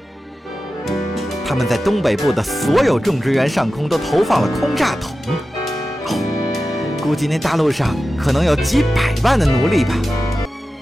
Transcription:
0.44 saxophone section D3 F#3 B3 G4
0.70 saxophone section F#3 B3 D4 A4
0.84 grand piano E2 E3, saxophone section G3 D4 F#4 B4, ride
0.88 grand piano G3 D4 F#4
1.16 snare
1.29 saxophone section B3 F#4 G4 D5, hi-hat pedal, ride
1.57 saxophone section G3 D4 F#4 B4, ride
1.75 ride
2.17 saxophone section F#3 B3 D4 A4, hi-hat pedal, ride
2.46 saxophone section E3 B3 D4 G4, ride
2.62 grand piano A2 E3 G3 B3 D4, ride
3.05 hi-hat pedal, ride
3.33 grand piano E3 F#3 A3 B3, ride
3.48 ride
3.92 saxophone section E3 B3 D4 G4, hi-hat pedal, ride
4.22 saxophone section F#3 C4 D#4 A4
4.34 grand piano B2 F#3 A3 C4, ride
4.39 grand piano D#4
4.79 hi-hat pedal, ride
5.08 ride
5.23 saxophone section A3 D#4 F#4 B4, ride
5.53 saxophone section C4 F#4 A4 D#5
5.67 hi-hat pedal, ride
5.98 saxophone section B3 E4 G4 D5
6.08 grand piano A2 E3 G3 B3, ride
6.14 grand piano D4
6.55 hi-hat pedal, ride
6.81 grand piano D3 E3 A3 B3
6.98 ride
7.42 hi-hat pedal, ride
7.70 ride
7.84 upright bass D2, grand piano F#3 B3 C4 E4, ride
8.29 hi-hat pedal, ride
8.57 upright bass C2, saxophone section A3 E4 F#4 C5
8.71 upright bass A1, saxophone section A3 E4 F#4 B4, ride
9.16 hi-hat pedal, ride
9.44 saxophone section D4 A4 B4 E5, kick, ride
9.58 upright bass G1
9.87 grand piano F3 A3 B3 E4, snare
10.04 saxophone section B3 F4 A4 D5, hi-hat pedal, ride
10.32 saxophone section D4 A4 B4 F5, ride

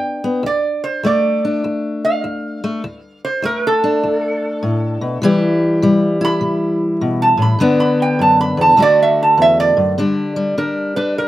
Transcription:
Already playing: steel-string acoustic guitar G2 B3 D4, resonator guitar played with a steel bar G5
0.24 steel-string acoustic guitar B3
0.43 steel-string acoustic guitar D2, resonator guitar played with a steel bar D5
0.84 resonator guitar played with a steel bar C5
1.03 steel-string acoustic guitar D2 A3, resonator guitar played with a steel bar D5
1.45 steel-string acoustic guitar D4
1.64 steel-string acoustic guitar D2
2.05 resonator guitar played with a steel bar F5
2.24 steel-string acoustic guitar D2
2.64 steel-string acoustic guitar A3
2.84 steel-string acoustic guitar D2
3.25 resonator guitar played with a steel bar C5
3.42 steel-string acoustic guitar D2 A3, resonator guitar played with a steel bar A#4
3.67 resonator guitar played with a steel bar A4
3.84 steel-string acoustic guitar D4
4.03 steel-string acoustic guitar D2
4.63 steel-string acoustic guitar A2
5.01 steel-string acoustic guitar B2
5.22 steel-string acoustic guitar C3 E3 G3 E4 G4
5.82 steel-string acoustic guitar C3 G3
6.21 steel-string acoustic guitar E4, resonator guitar played with a steel bar B5
6.41 steel-string acoustic guitar C3
7.01 steel-string acoustic guitar B2
7.22 resonator guitar played with a steel bar A5
7.37 steel-string acoustic guitar A2
7.42 resonator guitar played with a steel bar B5
7.59 steel-string acoustic guitar G2 D3 B3 D4
7.80 resonator guitar played with a steel bar B5
8.02 resonator guitar played with a steel bar G5
8.19 steel-string acoustic guitar F#2, resonator guitar played with a steel bar A5
8.41 resonator guitar played with a steel bar B5
8.57 steel-string acoustic guitar E2, resonator guitar played with a steel bar A5
8.76 steel-string acoustic guitar D2 D3 A3 D4 F#4
8.82 resonator guitar played with a steel bar D5
9.03 resonator guitar played with a steel bar E5
9.23 resonator guitar played with a steel bar A5
9.38 steel-string acoustic guitar E2
9.42 resonator guitar played with a steel bar E5
9.60 resonator guitar played with a steel bar D5
9.77 steel-string acoustic guitar F#2
9.98 steel-string acoustic guitar G2 D3 G3 D4
10.36 steel-string acoustic guitar G3
10.58 steel-string acoustic guitar D3 D4, resonator guitar played with a steel bar A#4
10.96 steel-string acoustic guitar D4, resonator guitar played with a steel bar B4
11.18 steel-string acoustic guitar D2, resonator guitar played with a steel bar A#4

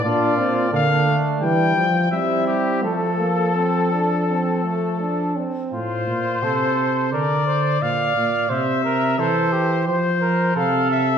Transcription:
0.04 bass trombone A#2, trombone D4, flugelhorn F4, trumpet D5
0.37 trombone C4
0.71 bass trombone D3, trombone A#3, flugelhorn D4, trumpet F5
1.06 trombone A3
1.41 bass trombone E3, trombone G3, trumpet G5
1.76 bass trombone F3
2.11 bass trombone G3, trombone C4, flugelhorn E4, trumpet E5
2.47 trumpet G4
2.83 bass trombone F3, trombone A3, trumpet A4, flugelhorn A4
3.19 trombone A#3
3.55 trombone C4
3.92 trombone D4
4.28 trombone C4
4.64 trombone A3
5.00 trombone D4
5.36 trombone C4
5.71 bass trombone A2, flugelhorn F4, trumpet C5
6.08 bass trombone A#2
6.43 bass trombone C3, flugelhorn A4
7.12 bass trombone D3, flugelhorn A#4, trumpet D5
7.46 flugelhorn C5
7.81 bass trombone A#2, flugelhorn D5, trumpet F5
8.16 bass trombone A#2
8.49 bass trombone C3, flugelhorn C5, trumpet E5
8.84 flugelhorn A#4
9.18 bass trombone E3, flugelhorn A4, trumpet C5
9.52 flugelhorn G4
9.87 bass trombone F3, flugelhorn C5, trumpet C5
10.21 flugelhorn A#4
10.56 bass trombone C3, flugelhorn A4, trumpet F5
10.91 trumpet E5

